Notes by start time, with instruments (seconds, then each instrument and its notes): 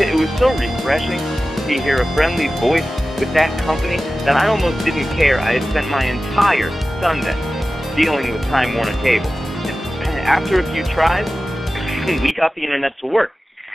Already playing: overdriven electric guitar G#2 D#3, analog synth pad G#3 D#4 A#4 C5 G5
0.00 picked electric bass G#1, overdriven electric guitar G#3
0.05 tine electric piano D#5, lead electric guitar G5
0.17 picked electric bass F1, overdriven electric guitar G#2 D#3 G#3, ride, tambourine
0.36 picked electric bass D#1, overdriven electric guitar D#2 A#2 D#3, analog synth pad A#3 G4, tine electric piano A#4, lead electric guitar D#5, kick, ride
0.46 tine electric piano C#5, lead electric guitar F5
0.57 overdriven electric guitar D#2 A#2 D#3, kick, ride
0.67 picked electric bass D#1, tambourine
0.76 overdriven electric guitar D#2 A#2 D#3, tine electric piano A#4, lead electric guitar F5, snare, ride, tambourine
0.88 picked electric bass D#1
0.97 overdriven electric guitar D#2 A#2 D#3, ride, tambourine
1.07 picked electric bass D#2, snare
1.15 overdriven electric guitar D#2 A#2 D#3, tine electric piano A#4, lead electric guitar D#5, ride
1.25 tine electric piano A#4, lead electric guitar C#5, tambourine
1.37 picked electric bass D#1, overdriven electric guitar D#2 A#2 D#3, kick, ride, tambourine
1.57 picked electric bass C2, overdriven electric guitar D#2 A#2 D#3, tine electric piano G4, lead electric guitar C5, snare, ride, tambourine
1.76 picked electric bass F1, overdriven electric guitar F2 C3 F3, analog synth pad F3 C4 G#4, tine electric piano C5, lead electric guitar F5, ride, tambourine
1.87 tambourine
1.96 picked electric bass F1, overdriven electric guitar F2 C3 F3, tine electric piano C5, lead electric guitar F5, kick, ride
2.17 overdriven electric guitar F2 C3 F3, kick, ride
2.27 picked electric bass F1, tambourine
2.37 overdriven electric guitar F2 C3 F3, snare, ride, tambourine
2.48 picked electric bass D#1
2.57 overdriven electric guitar F2 C3 F3, ride, tambourine
2.68 picked electric bass D#1
2.77 overdriven electric guitar F2 C3 F3, tine electric piano C5, lead electric guitar D#5, ride
2.88 tambourine
2.97 picked electric bass C2, overdriven electric guitar F2 C3 F3, kick, ride, tambourine
3.17 picked electric bass F1, overdriven electric guitar F2 C3 F3, snare, ride, tambourine
3.28 tambourine
3.38 picked electric bass D#1, overdriven electric guitar D#2 A#2 D#3, analog synth pad A#3 D#4, ride, tambourine
3.58 picked electric bass A#1, overdriven electric guitar D#2 A#2 D#3, tine electric piano A#4, lead electric guitar C#5, kick, ride, tambourine
3.78 overdriven electric guitar D#2 A#2 D#3, kick, ride, tambourine
3.89 picked electric bass D#1
3.98 overdriven electric guitar D#2 A#2 D#3, tine electric piano A#4, lead electric guitar D#5, snare, ride, tambourine
4.09 picked electric bass D#1
4.19 overdriven electric guitar D#2 A#2 D#3, ride, tambourine
4.29 picked electric bass D#2, snare, tambourine
4.39 overdriven electric guitar D#2 A#2 D#3, ride, tambourine
4.49 tambourine
4.58 picked electric bass D#1, overdriven electric guitar D#2 A#2 D#3, lead electric guitar C5, kick, ride, tambourine
4.70 lead electric guitar A#4
4.78 picked electric bass F1, overdriven electric guitar D#2 A#2 D#3, snare, ride, tambourine
4.91 lead electric guitar A#4
4.98 picked electric bass G1, overdriven electric guitar D#2 A#2 D#3, snare, tambourine
5.09 lead electric guitar A#4, floor tom, tambourine
5.19 picked electric bass G#1, overdriven electric guitar G#2 D#3 G#3 C4 D#4, analog synth pad G#3 D#5 G5 C6, lead electric guitar G4, kick, crash
5.40 overdriven electric guitar G#3, closed hi-hat
5.50 picked electric bass D#2
5.59 overdriven electric guitar D#4, lead electric guitar G4, snare, closed hi-hat
5.71 kick
5.80 picked electric bass G#2, overdriven electric guitar C4, closed hi-hat
6.00 picked electric bass G#1, overdriven electric guitar D#3, lead electric guitar G#4, kick, closed hi-hat
6.22 overdriven electric guitar G#3, closed hi-hat
6.30 picked electric bass C2, lead electric guitar F4
6.40 overdriven electric guitar D#3, lead electric guitar G4, snare, closed hi-hat
6.60 picked electric bass F1, overdriven electric guitar G#3, closed hi-hat
6.71 lead electric guitar A#4
6.81 picked electric bass D#1, overdriven electric guitar D#2 A#2 D#3 G3 A#3 D#4, analog synth pad A#4 D#6, kick, closed hi-hat
7.02 overdriven electric guitar G3, closed hi-hat
7.10 picked electric bass A#1, lead electric guitar A#4
7.22 overdriven electric guitar D#4, snare, closed hi-hat
7.32 kick
7.41 picked electric bass D#2, overdriven electric guitar A#3, closed hi-hat
7.53 lead electric guitar C5
7.61 picked electric bass D#1, overdriven electric guitar D#3, lead electric guitar A#4, kick, closed hi-hat
7.83 overdriven electric guitar G3, lead electric guitar C5, closed hi-hat
7.93 picked electric bass G1, lead electric guitar A#4
8.03 overdriven electric guitar D#3, snare, closed hi-hat
8.21 picked electric bass F1, overdriven electric guitar F2 C3 F3 G#3 C4 D#4, analog synth pad C5 D#5 F5 D#6, closed hi-hat
8.34 lead electric guitar A#4
8.43 picked electric bass F1, overdriven electric guitar F2, lead electric guitar G4, kick, closed hi-hat
8.64 overdriven electric guitar G#3, closed hi-hat
8.74 picked electric bass C2
8.84 overdriven electric guitar D#4, lead electric guitar G4, snare, closed hi-hat
8.94 kick
9.04 picked electric bass F2, overdriven electric guitar C4, closed hi-hat
9.23 picked electric bass F1, overdriven electric guitar F3, lead electric guitar G#4, kick, closed hi-hat
9.35 snare
9.45 overdriven electric guitar G#3, closed hi-hat
9.55 picked electric bass A#1, lead electric guitar F4
9.64 overdriven electric guitar F3, lead electric guitar G4, snare, closed hi-hat
9.84 picked electric bass D#1, overdriven electric guitar D#2 A#2 D#3 G3 A#3 D#4, analog synth pad A#4 D#5 G5 D#6, closed hi-hat
9.94 lead electric guitar A#4
10.05 picked electric bass D#1, overdriven electric guitar D#2, kick, closed hi-hat
10.25 overdriven electric guitar G3, closed hi-hat
10.35 picked electric bass A#1, lead electric guitar A#4
10.45 overdriven electric guitar D#4, snare, closed hi-hat
10.56 kick
10.66 picked electric bass D#2, overdriven electric guitar A#3, closed hi-hat
10.74 lead electric guitar C5
10.85 picked electric bass D#1, overdriven electric guitar D#3, lead electric guitar A#4, kick, closed hi-hat
10.97 snare
11.06 picked electric bass C#2, overdriven electric guitar G3, lead electric guitar C5, kick, closed hi-hat
11.17 lead electric guitar A#4
11.26 picked electric bass C2, overdriven electric guitar D#3, snare, closed hi-hat
11.46 picked electric bass A#1, overdriven electric guitar G3, closed hi-hat
11.57 lead electric guitar A#4
11.67 picked electric bass G#1, overdriven electric guitar G#2 D#3 G#3 C4 D#4, analog synth pad G#3 C6, lead electric guitar G4, kick, closed hi-hat
11.87 overdriven electric guitar G#3, closed hi-hat
11.97 picked electric bass D#2
12.07 overdriven electric guitar D#4, lead electric guitar G4, snare, closed hi-hat
12.18 kick
12.28 overdriven electric guitar C4